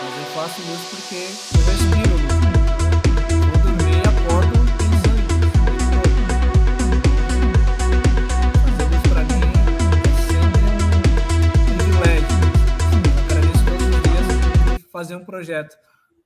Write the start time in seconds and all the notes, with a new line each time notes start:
Already playing: B2 B3 D4 F#4, riser
1.54 E4, kick, closed hi-hat, crash, ride, impact
1.67 E4, cross-stick
1.79 E2 E4, closed hi-hat, mid tom, open hi-hat
1.92 E4, cross-stick, snare
2.04 E4, kick, snare, closed hi-hat, ride
2.17 E4
2.29 E2 E4, cross-stick, closed hi-hat, open hi-hat
2.42 E4, mid tom
2.54 E4, kick, cross-stick, closed hi-hat, ride
2.67 E4
2.79 E2 E4, closed hi-hat, open hi-hat
2.92 E4, cross-stick, snare
3.04 E4, kick, snare, closed hi-hat, mid tom, ride
3.17 E4, cross-stick, snare
3.29 E2 E4, closed hi-hat, open hi-hat
3.42 E4
3.54 E4, kick, cross-stick, open hi-hat, ride
3.67 E4, mid tom
3.79 E2 E4 F#4, cross-stick, closed hi-hat, open hi-hat
3.92 E4, snare
4.04 E4, kick, snare, closed hi-hat, ride
4.17 E4, cross-stick
4.29 E2 E4, closed hi-hat, mid tom, open hi-hat
4.42 E4, cross-stick
4.54 E4, kick, ride
4.67 E4
4.79 E2 E4, cross-stick, closed hi-hat, open hi-hat
4.92 E4, snare, mid tom
5.04 E4, kick, cross-stick, snare, closed hi-hat, ride
5.17 E4
5.29 E2 E4, closed hi-hat, open hi-hat
5.42 E4, cross-stick, snare
5.54 B3 F#4, kick, closed hi-hat, mid tom, ride
5.67 B3, cross-stick
5.79 B1 B3, closed hi-hat, open hi-hat
5.92 B3, snare
6.04 B3, kick, cross-stick, snare, closed hi-hat, ride
6.17 B3, mid tom
6.29 B1 B3, cross-stick, closed hi-hat, open hi-hat
6.42 B3
6.54 B3, kick, closed hi-hat, ride
6.67 B3, cross-stick
6.79 B1 B3, closed hi-hat, mid tom, open hi-hat
6.92 B3, cross-stick, snare
7.04 B3 F#4, kick, snare, closed hi-hat, ride
7.17 B3, snare
7.29 B1 B3, closed hi-hat, open hi-hat
7.42 B3, mid tom
7.54 B3, kick, cross-stick, open hi-hat, ride
7.67 B3
7.79 B1 B3 F#4, closed hi-hat, open hi-hat
7.92 B3, cross-stick, snare
8.04 B3, kick, snare, closed hi-hat, mid tom, ride
8.17 B3, cross-stick
8.29 B1 B3, closed hi-hat, open hi-hat
8.42 B3
8.54 B3, kick, cross-stick, closed hi-hat, ride
8.67 B3, mid tom
8.79 B1 B3, cross-stick, closed hi-hat, open hi-hat
8.92 B3, snare
9.04 B3, kick, snare, closed hi-hat, ride
9.17 B3, cross-stick
9.29 B1 B3, closed hi-hat, mid tom, open hi-hat
9.42 B3, cross-stick
9.54 E4, kick, closed hi-hat, ride
9.67 E4, cross-stick
9.79 E2 E4, closed hi-hat, mid tom, open hi-hat
9.92 E4, cross-stick, snare
10.04 E4, kick, snare, closed hi-hat, ride
10.17 E4
10.29 E2 E4, cross-stick, closed hi-hat, open hi-hat
10.42 E4, mid tom
10.54 E4, kick, cross-stick, closed hi-hat, ride
10.67 E4
10.79 E2 E4, closed hi-hat, open hi-hat
10.92 E4, cross-stick, snare
11.04 E4, kick, snare, closed hi-hat, mid tom, ride
11.17 E4, cross-stick, snare
11.29 E2 E4, closed hi-hat, open hi-hat
11.42 E4
11.54 E4, kick, cross-stick, open hi-hat, ride
11.67 E4, mid tom
11.79 E2 E4 F#4, cross-stick, closed hi-hat, open hi-hat
11.92 E4, snare
12.04 E4, kick, snare, closed hi-hat, ride
12.17 E4, cross-stick
12.29 E2 E4, closed hi-hat, mid tom, open hi-hat
12.42 E4, cross-stick
12.54 E4, kick, ride
12.67 E4
12.79 E2 E4, cross-stick, closed hi-hat, open hi-hat
12.92 E4, snare, mid tom
13.04 E4, kick, cross-stick, snare, closed hi-hat, ride
13.17 E4
13.29 E2 E4, closed hi-hat, open hi-hat
13.42 E4, cross-stick, snare
13.54 B3 F#4, kick, closed hi-hat, mid tom, ride
13.67 B3, cross-stick
13.79 B1 B3, closed hi-hat, open hi-hat
13.92 B3, snare
14.04 B3, kick, cross-stick, snare, closed hi-hat, ride
14.17 B3, mid tom
14.29 B1 B3, cross-stick, closed hi-hat, open hi-hat
14.42 B3
14.54 B3, kick, closed hi-hat, ride
14.67 B3, cross-stick